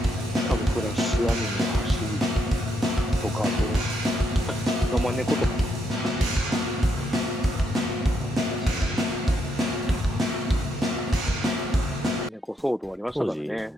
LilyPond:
\new DrumStaff \with { instrumentName = "Drums" } \drummode { \time 4/4 \tempo 4 = 195 <hho bd>8 hho8 <hho sn>8 <hho bd>8 <hho bd>8 hho8 <hho sn>8 <hho bd>8 | <cymc bd>8 hho8 <hho sn>8 <hho bd>8 <hho bd>8 hho8 <hho sn>8 <hho bd>8 | <hho bd>8 hho8 <hho sn>8 <hho bd>8 <hho bd>8 hho8 <hho sn>8 <hho bd>8 | <cymc bd>8 hho8 <hho sn>8 <hho bd>8 <hho bd>8 hho8 <hho sn>8 <hho bd>8 |
<hho bd>8 hho8 <hho sn>8 <hho bd>8 <hho bd>8 hho8 sn8 sn8 | <cymc bd>8 bd8 <hho sn>4 <hho bd>4 <hho sn>4 | <hho bd>8 bd8 <hho sn>4 <hho bd>4 <hho sn>4 | <cymc bd>8 bd8 <hho sn>4 <hho bd>4 <hho sn>4 |
<hho bd>8 bd8 <hho sn>4 <hho bd>4 <hho sn>4 | <cymc bd>8 bd8 <hho sn>4 <hho bd>4 <hho sn>4 | }